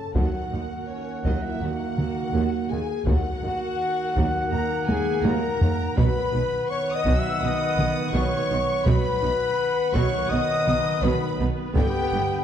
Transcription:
Already playing: trombone section C#3 C#4, viola section A4, french horn section A4, trumpet A5, flute A5, violin section A5
0.13 double bass section D#2, cello section D#2, trombone section D#3 A#3, viola section F#3 A#4, french horn section F#4, flute F#5, violin section F#5, trumpet F#5, taiko
0.51 double bass section D#2, cello section D#2, viola section D#4
0.87 french horn section C#4, flute C#5, violin section C#5
1.24 double bass section D#2, cello section D#2, viola section F#3, french horn section D#4, flute D#5, violin section D#5, taiko
1.42 french horn section E4, flute E5, violin section E5
1.60 double bass section D#2, cello section D#2, viola section D#4, french horn section F#4, violin section F#5, flute F#5
1.97 double bass section D#2, cello section D#2, viola section A#3, taiko mid
2.34 double bass section D#2, cello section D#2, viola section F#3
2.70 double bass section D#2, cello section D#2, viola section D#4, french horn section G#4, violin section G#5, flute G#5
3.05 double bass section D#2, cello section D#2, trombone section D#3 A#3, viola section F#3 A#4, french horn section F#4, violin section F#5, trumpet F#5, flute F#5, taiko
3.42 double bass section D#2, cello section D#2, viola section D#4
4.14 double bass section D#2, cello section D#2, viola section F#3, taiko
4.50 double bass section D#2, cello section D#2, viola section D#4, french horn section A#4, violin section A#5, flute A#5
4.87 double bass section D#2, cello section D#2, viola section A#3, french horn section G#4, violin section G#5, flute G#5, taiko high
5.22 double bass section D#2, cello section D#2, viola section F#3, french horn section A#4, violin section A#5, taiko high
5.27 flute A#5
5.59 double bass section D#2, cello section D#2, viola section D#4, taiko low
5.95 double bass section B1, cello section B2, trombone section D#3 B3, viola section F#3 B4, french horn section B4, trumpet F#5, violin section B5, flute B5, taiko
6.32 double bass section B1, cello section B2, viola section D#4
6.69 french horn section C#5, violin section C#6, flute C#6
6.91 french horn section D#5, flute D#6, violin section D#6
7.05 double bass section B1, cello section B2, viola section F#3, taiko
7.16 french horn section E5, flute E6, violin section E6
7.40 double bass section B1, cello section B2, viola section D#4, french horn section D#5, violin section D#6, flute D#6
7.77 double bass section B1, cello section B2, viola section B3, taiko mid
8.13 double bass section B1, cello section B2, viola section F#3, french horn section C#5, violin section C#6, flute C#6
8.49 double bass section B1, cello section B2, viola section D#4
8.84 double bass section B1, trombone section D#3 B3, viola section F#3 B4, trumpet F#5, flute B5, violin section B5, taiko
8.88 cello section B2, french horn section B4
9.21 double bass section B1, cello section B2, viola section D#4
9.94 double bass section B1, cello section B2, viola section F#3, french horn section C#5, violin section C#6, flute C#6, taiko
10.29 double bass section B1, cello section B2, viola section D#4, french horn section D#5, flute D#6, violin section D#6
10.67 double bass section B1, cello section B2, viola section B3, taiko mid
11.03 double bass section B1, cello section B2, viola section F#3, french horn section B4, violin section B5, flute B5
11.39 double bass section B1, cello section B2, viola section D#4
11.73 double bass section G1, cello section G2, viola section D3, trombone section D3, french horn section G4, flute G5, violin section G5, trumpet G5, taiko
11.78 violin section G5
12.12 double bass section G1, cello section G2, viola section B3

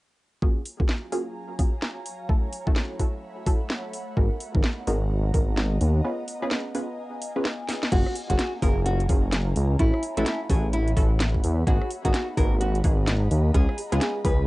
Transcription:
0.42 ambient pad F#3 C#5 F5 G#5 A#5, synth stab A#3 C#4 F4 F#4 G#4, kick
0.65 open hi-hat
0.80 synth stab A#3 C#4 F4 F#4 G#4, kick
0.89 snare
1.12 synth stab A#3 C#4 F4 F#4 G#4, open hi-hat
1.59 synth stab A#3 C#4 F4 F#4 G#4, kick, open hi-hat
1.82 snare
2.06 open hi-hat
2.29 synth stab A3 C#4 E4 F#4 A4, ambient pad A3 E5 F#5 B5, kick
2.53 open hi-hat
2.67 synth stab A3 C#4 E4 F#4 A4, kick
2.76 snare
3.00 synth stab A3 C#4 E4 F#4 A4, kick, open hi-hat
3.47 synth stab A3 C#4 E4 F#4 A4, kick, open hi-hat
3.70 snare
3.93 open hi-hat
4.17 detuned saw bass G#1, ambient pad B3 D#5 A#5, synth stab B3 D#4 F#4 G#4 A#4, kick
4.40 open hi-hat
4.55 detuned saw bass G#1, synth stab B3 D#4 F#4 G#4 A#4, kick
4.64 snare
4.87 detuned saw bass G#1, synth stab B3 D#4 F#4 G#4 A#4, open hi-hat
5.34 detuned saw bass G#1, synth stab B3 D#4 F#4 G#4 A#4, kick, open hi-hat
5.58 snare
5.81 detuned saw bass D#2, open hi-hat
6.04 synth stab B3 C#4 F4 G#4 B4, ambient pad F5 G#5
6.28 open hi-hat
6.42 synth stab B3 C#4 F4 G#4 B4
6.51 snare
6.75 synth stab B3 C#4 F4 G#4 B4, open hi-hat
7.22 open hi-hat
7.36 synth stab B3 C#4 F4 G#4 B4
7.45 snare
7.69 snare, open hi-hat
7.83 snare
7.92 detuned saw bass F#1, synth stab A#3 C#4 F4 F#4 G#4, nylon-string guitar F#4, ambient pad C#5 F5 G#5 A#5, kick, closed hi-hat, crash
8.06 cross-stick
8.15 open hi-hat
8.30 detuned saw bass F#1, synth stab A#3 C#4 F4 F#4 G#4, nylon-string guitar F#4, kick, closed hi-hat
8.39 snare, closed hi-hat
8.62 detuned saw bass F#1, synth stab A#3 C#4 F4 F#4 G#4, nylon-string guitar A#4, kick, open hi-hat
8.85 nylon-string guitar F#4, closed hi-hat
9.00 closed hi-hat
9.09 detuned saw bass F#1, synth stab A#3 C#4 F4 F#4 G#4, kick, open hi-hat
9.33 snare, closed hi-hat
9.56 detuned saw bass C#2, open hi-hat
9.79 detuned saw bass A1, synth stab A3 C#4 E4 F#4 A4, nylon-string guitar E4, ambient pad C#5 E5 F#5 B5, kick, closed hi-hat
9.94 cross-stick
10.03 open hi-hat
10.17 detuned saw bass A1, synth stab A3 C#4 E4 F#4 A4, nylon-string guitar E4, cross-stick, closed hi-hat
10.26 snare, closed hi-hat
10.50 detuned saw bass A1, synth stab A3 C#4 E4 F#4 A4, nylon-string guitar G#4, kick, open hi-hat
10.73 nylon-string guitar E4, closed hi-hat
10.88 closed hi-hat
10.97 detuned saw bass A1, synth stab A3 C#4 E4 F#4 A4, kick, open hi-hat
11.20 snare, closed hi-hat
11.34 kick
11.44 detuned saw bass E2, open hi-hat
11.67 detuned saw bass G#1, synth stab A#3 B3 D#4 F#4 G#4, nylon-string guitar F#4, ambient pad D#5 F#5 A#5 B5, kick, closed hi-hat
11.81 cross-stick
11.90 open hi-hat
12.05 detuned saw bass G#1, synth stab A#3 B3 D#4 F#4 G#4, nylon-string guitar F#4, kick, closed hi-hat
12.14 snare, closed hi-hat
12.37 detuned saw bass G#1, synth stab A#3 B3 D#4 F#4 G#4, nylon-string guitar A#4, kick, open hi-hat
12.61 nylon-string guitar F#4, closed hi-hat
12.75 closed hi-hat
12.84 detuned saw bass G#1, synth stab A#3 B3 D#4 F#4 G#4, kick, open hi-hat
13.08 snare, closed hi-hat
13.31 detuned saw bass D#2, open hi-hat
13.54 detuned saw bass C#2, synth stab G#3 B3 C#4 F4 G#4, nylon-string guitar G#4, ambient pad F5 G#5, kick, closed hi-hat
13.69 cross-stick
13.78 open hi-hat
13.92 detuned saw bass C#2, synth stab G#3 B3 C#4 F4 G#4, nylon-string guitar G#4, cross-stick, closed hi-hat
14.01 snare, closed hi-hat
14.25 detuned saw bass C#2, synth stab G#3 B3 C#4 F4 G#4, nylon-string guitar B4, kick, open hi-hat

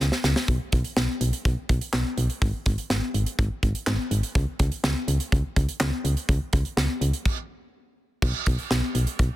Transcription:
0.00 fm bass C#2, snare
0.12 snare
0.24 fm bass C#2, snare
0.36 snare
0.48 fm bass B1, kick, closed hi-hat
0.72 fm bass B1, kick, closed hi-hat
0.84 closed hi-hat
0.97 fm bass B1, snare
1.21 fm bass B1, closed hi-hat
1.33 closed hi-hat
1.45 fm bass B1, kick, closed hi-hat
1.69 fm bass B1, kick, closed hi-hat
1.81 closed hi-hat
1.93 fm bass B1, snare, clap
2.18 fm bass B1, closed hi-hat
2.30 closed hi-hat
2.42 fm bass G#1, kick, closed hi-hat
2.66 fm bass G#1, kick, closed hi-hat
2.78 closed hi-hat
2.90 fm bass G#1, snare
3.14 fm bass G#1, closed hi-hat
3.26 closed hi-hat
3.39 fm bass G#1, kick, closed hi-hat
3.63 fm bass G#1, kick, closed hi-hat
3.75 closed hi-hat
3.87 fm bass G#1, snare, clap
4.11 fm bass G#1, closed hi-hat
4.23 closed hi-hat
4.35 fm bass C#2, kick, closed hi-hat
4.59 fm bass C#2, kick, closed hi-hat
4.72 closed hi-hat
4.84 fm bass C#2, snare
5.08 fm bass C#2, closed hi-hat
5.20 closed hi-hat
5.32 fm bass C#2, kick, closed hi-hat
5.56 fm bass C#2, kick, closed hi-hat
5.69 closed hi-hat
5.80 fm bass C#2, snare, clap
6.04 fm bass C#2, closed hi-hat
6.17 closed hi-hat
6.29 fm bass C#2, kick, closed hi-hat
6.53 fm bass C#2, kick, closed hi-hat
6.65 closed hi-hat
6.77 fm bass C#2, snare
7.01 fm bass C#2, closed hi-hat
7.13 closed hi-hat
7.25 kick, crash
8.22 fm bass B1, kick, crash
8.46 fm bass B1, kick, closed hi-hat
8.59 closed hi-hat
8.71 fm bass B1, snare
8.95 fm bass B1, closed hi-hat
9.07 closed hi-hat
9.19 fm bass B1, kick, closed hi-hat

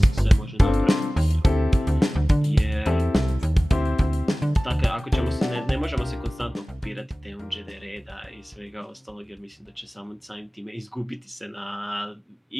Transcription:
0.03 kick, closed hi-hat
0.18 fm bass G1, closed hi-hat
0.31 kick, closed hi-hat
0.60 fm bass G1, grand piano B3 D4 F4 A4, kick, closed hi-hat
0.66 grand piano C4
0.74 closed hi-hat
0.88 grand piano C6, snare
1.02 closed hi-hat
1.16 fm bass D#2, open hi-hat
1.31 closed hi-hat
1.45 fm bass D2, grand piano C4 E4 G4 A4, kick, closed hi-hat
1.73 kick, closed hi-hat
1.87 fm bass D2, closed hi-hat
2.02 snare
2.15 fm bass D2
2.29 fm bass D3, kick, closed hi-hat
2.44 closed hi-hat
2.57 fm bass D2, kick, closed hi-hat
2.72 closed hi-hat
2.86 fm bass E2, grand piano C4 E4 G4 A4, closed hi-hat
3.00 closed hi-hat
3.15 fm bass C2, snare
3.28 closed hi-hat
3.43 fm bass D#2, closed hi-hat
3.56 kick, closed hi-hat
3.71 fm bass D2, grand piano C4 E4 G4 C5, kick, closed hi-hat
3.85 closed hi-hat
3.99 fm bass D2, kick, closed hi-hat
4.13 closed hi-hat
4.28 fm bass D3, snare
4.42 fm bass D3, closed hi-hat
4.55 grand piano A5, kick, closed hi-hat
4.70 fm bass D2, closed hi-hat
4.84 grand piano G5, kick, closed hi-hat
4.99 closed hi-hat
5.12 fm bass D2, grand piano C4 E4 G4 A4, kick, closed hi-hat
5.26 closed hi-hat
5.41 grand piano D5 F#5, snare
5.55 grand piano A5, closed hi-hat
5.69 fm bass C#2, grand piano G5, kick, closed hi-hat
5.83 grand piano E5, closed hi-hat
5.97 fm bass C2, grand piano D4 F4 G4 A#4, kick, closed hi-hat
6.12 closed hi-hat
6.26 kick, closed hi-hat
6.40 fm bass C2, closed hi-hat
6.55 snare
6.68 fm bass C2, closed hi-hat
6.82 fm bass C3, kick, closed hi-hat
6.97 closed hi-hat
7.11 fm bass D2, kick, closed hi-hat
7.39 fm bass F2, grand piano D4 F4 G4 A#4, closed hi-hat
7.53 closed hi-hat
7.67 fm bass D2, snare
7.96 fm bass C#2, closed hi-hat
8.10 kick, closed hi-hat
8.24 fm bass C2, grand piano D4 F4 G4 A#4, kick, closed hi-hat
8.39 closed hi-hat
8.52 fm bass C2, kick, closed hi-hat
8.66 closed hi-hat
8.81 fm bass C3, snare
8.95 fm bass C3, closed hi-hat
9.09 kick, closed hi-hat
9.23 fm bass D2, closed hi-hat
9.37 kick, closed hi-hat
9.51 fm bass D2, closed hi-hat
9.65 fm bass A#1, grand piano D4 F4 G4 A#4 F5, kick, closed hi-hat
9.80 fm bass C2, closed hi-hat
9.94 grand piano G5, snare
10.08 fm bass D#2, grand piano C5 A#5, closed hi-hat
10.22 fm bass D2, grand piano D5, open hi-hat
10.36 fm bass C#2, grand piano F5, closed hi-hat

